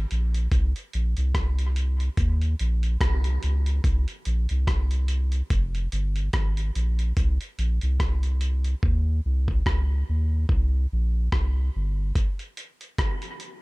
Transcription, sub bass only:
0.11 0.48 A#1 loud
0.53 0.73 C2 loud
0.94 1.15 A#1 medium
1.17 1.33 C2 medium
1.35 2.09 C2 medium
2.18 2.55 D#2 loud
2.60 2.97 A#1 loud
3.02 3.38 C2 medium
3.44 3.80 C#2 medium
3.85 4.05 C2 loud
4.26 4.47 A#1 loud
4.51 4.66 C2 medium
4.68 5.42 C2 medium
5.51 5.88 F1 loud
5.92 6.29 G1 loud
6.34 6.71 G#1 medium
6.75 7.12 A#1 loud
7.17 7.38 C2 loud
7.58 7.79 A#1 loud
7.83 7.98 C2 medium
8.01 8.75 C2 medium
8.84 9.21 D#2 loud
9.25 9.62 C2 medium
9.67 10.04 C#2 medium
10.09 10.46 D#2 medium
10.50 10.87 C2 loud
10.92 11.29 A#1 loud
11.33 11.70 C2 medium
11.76 12.12 G1 loud

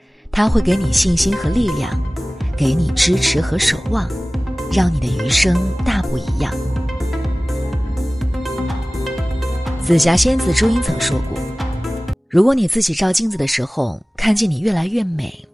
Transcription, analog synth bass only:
0.47 0.57 C2 medium
0.84 1.16 C2 medium
1.20 1.30 A#1 medium
1.57 1.88 C2 medium
2.05 2.14 C2 loud
2.41 2.73 C2 medium
2.78 3.09 C2 loud
3.13 3.46 C2 loud
3.50 3.82 G1 medium
3.98 4.30 A#1 medium
4.34 4.44 C2 loud
4.71 5.03 C2 medium
5.07 5.17 C2 medium
5.44 5.75 C2 loud
5.92 6.01 C2 loud
6.28 6.60 C2 medium
6.65 6.96 C2 loud
7.00 7.33 C2 loud
7.37 7.69 C2 medium
7.86 8.17 C2 loud
8.21 8.31 C2 loud
8.58 8.90 C2 medium
8.94 9.04 A#1 medium
9.31 9.63 C2 loud
9.79 9.88 C2 loud
10.15 10.47 C2 medium
10.52 10.83 C2 loud
10.87 11.20 C2 loud
11.24 11.56 G1 medium
11.73 12.04 A#1 medium
12.08 12.13 C2 loud

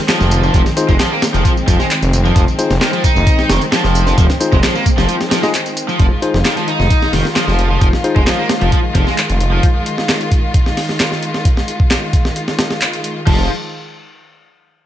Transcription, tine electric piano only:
0.77 0.92 D#4 medium
0.77 0.92 F4 medium
0.77 0.92 G#4 medium
0.77 0.92 C5 medium
2.59 2.74 D#4 medium
2.59 2.74 F4 medium
2.59 2.74 G#4 medium
2.59 2.74 C5 medium
4.41 4.56 D#4 medium
4.41 4.56 F4 medium
4.41 4.56 G#4 medium
4.41 4.56 C5 medium
5.43 5.52 D#4 medium
5.43 5.52 F4 medium
5.43 5.52 G#4 medium
5.43 5.52 D#5 loud
6.22 6.38 D#4 medium
6.22 6.38 F4 medium
6.22 6.38 G#4 medium
6.22 6.38 C5 medium
8.04 8.20 D#4 medium
8.04 8.20 F4 medium
8.04 8.20 G#4 medium
8.04 8.20 C5 medium

